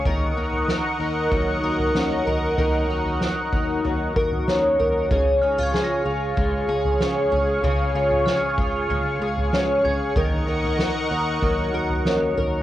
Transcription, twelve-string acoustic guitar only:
X:1
M:4/4
L:1/16
Q:1/4=95
K:Ebdor
V:1 name="Twelve-string acoustic guitar"
[E,B]2 E2 B2 E2 G,2 B2 D2 B2 | [E,B]2 E2 B2 E2 G,2 B2 D2 B2 | [D,A]2 E F A2 F2 A,2 A2 D2 A2 | [D,A]2 F2 A2 F2 A,2 A2 D2 A2 |
[E,B]2 E2 B2 E2 G,2 B2 D2 B2 |]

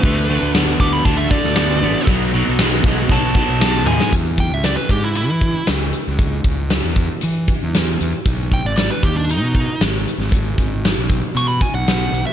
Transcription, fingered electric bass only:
X:1
M:4/4
L:1/16
Q:1/4=116
K:Bdor
V:1 name="Fingered electric bass" clef=bass
D,,3 D,,3 D,,2 D,,2 z D,,3 A,,, z | B,,,3 B,,,3 B,,,2 B,,,2 z B,,,3 ^D,, z | [K:E] E,,3 C,,2 z G,,3 E,2 z C,,2 z C,,- | C,,2 C,,3 E,,2 z E,2 z E,,3 E,, z |
B,,,3 G,,,2 z D,,3 B,,2 z G,,,2 z G,,,- | G,,,2 G,,,3 B,,,2 z B,,2 z B,,,3 B,,, z |]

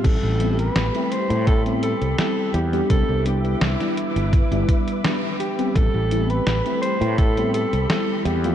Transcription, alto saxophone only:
X:1
M:4/4
L:1/16
Q:1/4=84
K:Am
V:1 name="Alto saxophone"
A3 B3 c2 A2 A2 A2 G2 | A2 G2 E8 z2 G2 | A3 B3 c2 A2 A2 A2 G2 |]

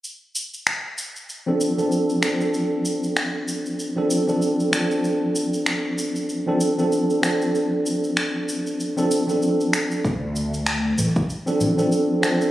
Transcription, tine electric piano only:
X:1
M:4/4
L:1/16
Q:"Swing 16ths" 1/4=96
K:Dm
V:1 name="Tine electric piano"
z8 z [F,CDA]2 [F,CDA]3 [F,CDA]2- | [F,CDA]8- [F,CDA] [F,CDA]2 [F,CDA]3 [F,CDA]2- | [F,CDA]8- [F,CDA] [F,CDA]2 [F,CDA]3 [F,CDA]2- | [F,CDA]8- [F,CDA] [F,CDA]2 [F,CDA]4- [F,CDA] |
z8 z [F,CDA]2 [F,CDA]3 [F,CDA]2 |]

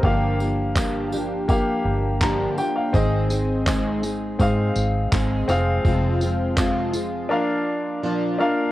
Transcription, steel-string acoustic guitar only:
X:1
M:4/4
L:1/8
Q:1/4=83
K:Gphr
V:1 name="Steel-string acoustic guitar"
[G,,D,F,B,DG] [F,B,DG] [G,,D,F,B,DG] [F,B,DG] [F,B,DG]2 [G,,D,F,B,DG] [F,B,DG] | [A,,E,A,CEA] [A,CEA] [A,,E,A,CEA] [A,CEA] [A,CEA]2 [A,,E,A,CEA] [F,A,CF] | [F,,C,F,A,CF] [F,A,CF] [F,,C,F,A,CF] [F,A,CF] [F,B,DF]2 [B,,F,B,DF] [B,DF] |]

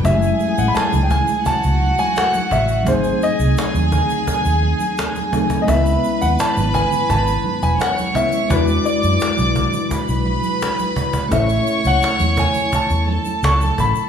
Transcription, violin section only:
X:1
M:4/4
L:1/8
Q:1/4=85
K:F#m
V:1 name="Violin section"
[Gg]4 [Ff]4 | [Gg]8 | [Bb]6 [cc']2 | [dd']4 [Bb]4 |
[cc']4- [cc'] [Aa]3 |]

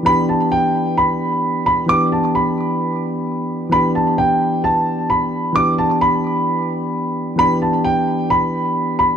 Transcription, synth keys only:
X:1
M:4/4
L:1/8
Q:1/4=131
K:Em
V:1 name="Synth keys"
[E,B,DG]8 | [E,B,DG]8 | [E,B,DG]8 | [E,B,DG]8 |
[E,B,DG]8 |]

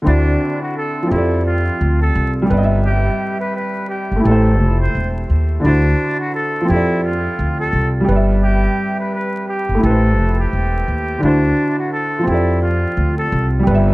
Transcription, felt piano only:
X:1
M:4/4
L:1/8
Q:"Swing 16ths" 1/4=86
K:Flyd
V:1 name="Felt piano"
[D,CE^Fd]3 [=F,CGAd]4 [G,GBd^de]- | [G,GBd^de]4 [A,EGAc]4 | [D,DE^Fc]3 [=F,CGAd]4 [G,GBde]- | [G,GBde]4 [A,EGBc]4 |
[D,DE^Fc]3 [=F,CGAd]4 [G,GBde] |]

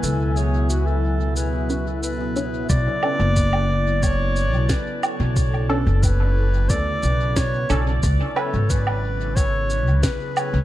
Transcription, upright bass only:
X:1
M:4/4
L:1/16
Q:1/4=90
K:Bdor
V:1 name="Upright bass" clef=bass
C,,16 | B,,, z2 F,,,8 B,,, z3 B,,,- | B,,,3 F,,,4- F,,, D,,2 B,,,4 B,,,2 | C,, z2 G,,,8 C,, z3 C,, |]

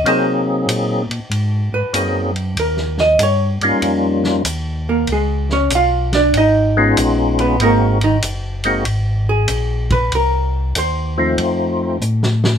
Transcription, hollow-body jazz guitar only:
X:1
M:4/4
L:1/8
Q:"Swing" 1/4=95
K:Abmix
V:1 name="Hollow-body jazz guitar"
c z4 _c3 | B e d z4 [B,B] | [A,A] [Dd] [Ff] [=D=d] [Ee]3 [_C_c] | [B,B] [E,E] z3 A2 _c |
B2 c3 z3 |]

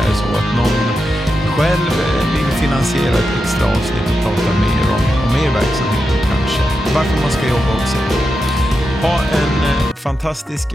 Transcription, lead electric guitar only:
X:1
M:4/4
L:1/16
Q:1/4=97
K:Cm
V:1 name="Lead electric guitar"
d3 c3 B2 c4 d4 | e4 f4 z4 c4 | d3 c3 B2 c4 e4 | d4 c4 z4 c4 |]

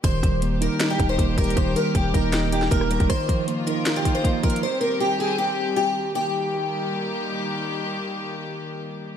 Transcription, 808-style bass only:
X:1
M:4/4
L:1/16
Q:1/4=157
K:Eb
V:1 name="808-style bass" clef=bass
E,,,2 E,,,4- E,,, z3 E,,,2 E,,,2 E,,,2 | E,,,2 z2 E,,,2 E,,,6 E,,,3 E,,, | z16 | z16 |
z16 | z16 |]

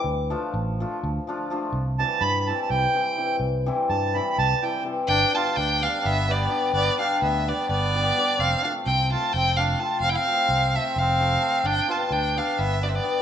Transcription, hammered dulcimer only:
X:1
M:7/8
L:1/8
Q:1/4=127
K:Gmix
V:1 name="Hammered dulcimer"
z [F,A,DF] z [F,A,DF] z [F,A,DF] [F,A,DF] | z [E,G,CE] z [E,G,CE] z [E,G,CE] [E,G,CE] | z [E,G,CE] z [E,G,CE] z [E,G,CE] [E,G,CE] | z [G,B,DG] z [G,B,DG] z [G,B,DG] [G,B,DG] |
z [G,B,DG] z [G,B,DG] z [G,B,DG] [G,B,DG] | z [A,CFA] z [A,CFA] z [A,CFA] [A,CFA] | z [A,CFA] z [A,CFA] z [A,CFA] [A,CFA] | z [B,DGB] z [B,DGB] z [B,DGB] [B,DGB] |]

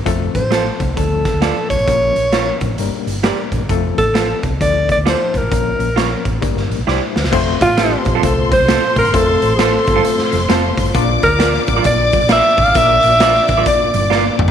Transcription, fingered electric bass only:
X:1
M:4/4
L:1/16
Q:"Swing" 1/4=132
K:F
V:1 name="Fingered electric bass" clef=bass
F,,,2 A,,,4 C,,2 D,,3 D,,2 z C,, A,,, | B,,,2 B,,,4 A,,,2 G,,, z G,,,3 z A,,, G,,, | F,,,2 A,,,4 C,,2 D,,3 D,,2 z C,, A,,, | B,,,2 B,,,4 A,,,2 G,,, G,,, A,,, B,,, C,, z D,, C,, |
F,,,2 A,,,4 B,,,2 C,,3 C,,2 z A,,, G,,, | F,,,2 A,,,4 G,,,2 z2 F,,,2 F,,,2 G,,,2 | B,,,2 D,,4 A,,,2 B,,,3 B,,,2 z A,,, A,,, | B,,,2 B,,,4 A,,,2 z2 G,,,4 G,,,2 |]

